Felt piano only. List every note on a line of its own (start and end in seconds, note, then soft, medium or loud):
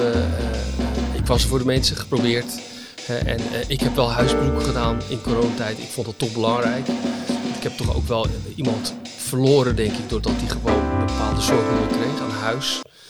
0.00 1.33 C4 medium
0.00 1.33 D4 medium
0.00 1.34 E4 medium
0.00 1.35 A4 loud
4.18 4.96 A#3 loud
4.18 4.96 D4 medium
4.18 4.97 G4 medium
4.18 4.97 A4 loud
10.67 11.45 C4 loud
10.67 11.45 D4 medium
10.67 11.45 E4 medium
10.67 11.46 G4 loud
11.48 12.83 C4 medium
11.48 12.83 D4 medium
11.48 12.83 E4 medium
11.52 12.83 A4 loud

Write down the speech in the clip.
eh, eh, eh, ik was er voor de mensen geprobeerd. hè, en eh, ik heb wel huisbezoeken gedaan in coronatijd. Ik vond dat toch belangrijk. Want ik heb toch ook wel eh, iemand verloren, denk ik, doordat hij gewoon bepaalde zorg niet meer kreeg aan huis.